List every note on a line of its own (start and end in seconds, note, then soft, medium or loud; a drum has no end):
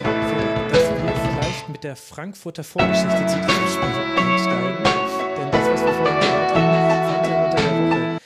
0.04 1.38 A1 medium
0.04 0.65 A1 medium
0.04 0.39 A2 medium
0.04 1.38 A2 medium
0.04 0.37 E3 medium
0.04 1.39 A3 medium
0.04 0.38 A3 medium
0.04 1.39 B3 medium
0.04 0.39 B3 medium
0.04 1.39 E4 medium
0.04 0.40 E4 medium
0.04 0.75 A4 loud
0.04 1.39 B4 medium
0.04 kick loud
0.22 kick medium
0.38 0.56 E3 medium
0.38 0.57 A3 medium
0.38 0.56 B3 medium
0.38 1.42 E4 medium
0.38 0.54 E4 medium
0.38 kick loud
0.56 0.73 A3 soft
0.56 0.73 B3 medium
0.56 0.73 E4 medium
0.56 kick loud
0.72 1.34 E2 medium
0.72 0.90 A2 loud
0.72 0.91 E3 medium
0.72 0.91 A3 medium
0.72 0.90 B3 loud
0.72 0.88 E4 loud
0.72 1.10 G#4 medium
0.72 1.42 B4 medium
0.72 kick loud
0.72 snare loud
0.90 1.07 A3 soft
0.90 1.08 B3 medium
0.90 1.07 E4 medium
0.90 kick loud
0.99 kick loud
1.07 1.24 E3 medium
1.07 1.25 A3 medium
1.07 1.24 B3 medium
1.07 1.22 E4 medium
1.07 1.42 A4 medium
1.07 1.42 E5 medium
1.07 kick loud
1.16 kick loud
1.23 1.43 A3 medium
1.23 1.42 B3 medium
1.23 1.41 E4 medium
1.23 kick loud
1.33 kick loud
1.42 kick loud
1.42 crash loud
2.79 5.48 F#1 medium
2.79 3.13 F#2 medium
2.79 5.48 F#2 medium
2.79 3.69 F#2 loud
2.79 3.13 C#3 medium
2.79 3.12 E3 medium
2.79 5.48 A3 medium
2.79 3.13 A3 medium
2.79 5.48 C#4 medium
2.79 3.14 C#4 medium
2.79 5.49 E4 medium
2.79 4.85 E4 loud
2.79 5.49 F#4 medium
2.79 3.14 F#4 medium
2.79 5.49 C#5 medium
2.79 3.48 E5 loud
2.79 3.81 F#5 loud
2.79 kick loud
2.79 closed hi-hat medium
2.97 closed hi-hat soft
3.13 3.47 E3 medium
3.13 3.47 A3 medium
3.13 3.48 C#4 medium
3.13 3.48 F#4 medium
3.13 4.15 E5 medium
3.13 closed hi-hat medium
3.31 snare soft
3.31 closed hi-hat soft
3.47 3.99 F#2 medium
3.47 3.99 C#3 medium
3.47 3.99 E3 loud
3.47 3.99 A3 medium
3.47 3.99 C#4 medium
3.47 4.49 F#4 medium
3.47 3.98 F#4 medium
3.47 4.16 C#5 loud
3.47 snare loud
3.47 closed hi-hat medium
3.82 4.12 C#2 medium
3.82 4.84 F#5 medium
3.82 kick loud
3.82 closed hi-hat medium
3.99 4.15 E3 soft
3.99 4.16 A3 soft
3.99 4.17 C#4 medium
3.99 4.16 F#4 medium
4.16 4.33 E3 medium
4.16 4.85 F#3 loud
4.16 4.34 A3 medium
4.16 4.33 C#4 medium
4.16 4.31 F#4 medium
4.16 4.85 C#5 loud
4.16 5.18 E5 medium
4.16 closed hi-hat loud
4.33 4.49 E3 soft
4.33 4.50 A3 soft
4.33 4.51 C#4 medium
4.33 4.50 F#4 soft
4.50 4.84 E3 medium
4.50 4.84 A3 medium
4.50 4.85 C#4 medium
4.50 5.53 F#4 medium
4.50 4.85 F#4 medium
4.50 closed hi-hat medium
4.84 5.18 F#2 medium
4.84 5.44 A2 loud
4.84 5.19 C#3 medium
4.84 5.17 E3 medium
4.84 5.18 A3 medium
4.84 5.19 C#4 medium
4.84 5.51 F#4 medium
4.84 5.19 F#4 medium
4.84 5.50 C#5 loud
4.84 5.53 F#5 loud
4.84 kick medium
4.84 snare loud
4.84 closed hi-hat loud
5.02 closed hi-hat soft
5.18 5.35 E3 medium
5.18 5.35 C#4 medium
5.18 5.34 F#4 medium
5.18 5.53 E5 medium
5.18 closed hi-hat medium
5.35 5.52 E3 medium
5.35 5.53 A3 medium
5.35 5.53 C#4 medium
5.35 5.52 F#4 medium
5.51 5.87 E2 medium
5.51 8.18 E2 medium
5.51 6.42 E2 loud
5.51 5.87 B2 medium
5.51 8.18 E3 medium
5.51 5.85 E3 medium
5.51 8.18 A3 medium
5.51 5.86 A3 medium
5.51 8.18 B3 medium
5.51 5.87 B3 medium
5.51 8.18 E4 medium
5.51 5.88 E4 medium
5.51 7.58 F#4 loud
5.51 6.54 A4 medium
5.51 8.18 B4 medium
5.51 6.06 B4 loud
5.51 8.18 E5 medium
5.51 kick loud
5.51 closed hi-hat medium
5.86 6.20 E3 medium
5.86 6.20 A3 medium
5.86 6.21 B3 medium
5.86 6.21 E4 medium
5.86 6.88 A5 medium
5.86 closed hi-hat medium
6.04 6.56 D5 loud
6.04 snare soft
6.04 closed hi-hat soft
6.20 6.72 E2 medium
6.20 6.72 B2 medium
6.20 6.72 E3 medium
6.20 6.72 A3 medium
6.20 6.71 B3 loud
6.20 6.70 E4 loud
6.20 7.22 E5 medium
6.20 snare loud
6.20 closed hi-hat medium
6.55 7.44 E3 loud
6.55 7.56 A4 medium
6.55 7.88 E5 loud
6.55 kick loud
6.55 closed hi-hat medium
6.71 6.87 E3 medium
6.71 6.88 A3 medium
6.71 6.89 B3 medium
6.71 6.88 E4 medium
6.71 snare soft
6.88 7.06 E3 medium
6.88 7.06 A3 medium
6.88 7.05 B3 medium
6.88 7.04 E4 medium
6.88 7.90 A5 medium
6.88 closed hi-hat loud
7.05 7.21 E3 soft
7.05 7.22 A3 soft
7.05 7.23 B3 medium
7.05 7.23 E4 soft
7.05 snare soft
7.22 7.57 E3 medium
7.22 7.57 A3 medium
7.22 7.58 B3 medium
7.22 7.58 E4 medium
7.22 8.18 E5 medium
7.22 closed hi-hat medium
7.56 7.91 E2 medium
7.56 8.18 E2 loud
7.56 7.91 B2 medium
7.56 7.90 E3 medium
7.56 7.91 A3 loud
7.56 7.92 B3 loud
7.56 8.18 E4 medium
7.56 7.92 E4 medium
7.56 8.18 A4 medium
7.56 kick medium
7.56 snare loud
7.56 closed hi-hat medium
7.74 closed hi-hat soft
7.91 8.08 E3 medium
7.91 8.09 A3 medium
7.91 8.08 B3 medium
7.91 8.07 E4 medium
7.91 8.18 A5 medium
7.91 closed hi-hat medium
8.08 8.18 E3 medium
8.08 8.18 A3 medium
8.08 8.18 B3 medium
8.08 8.18 E4 medium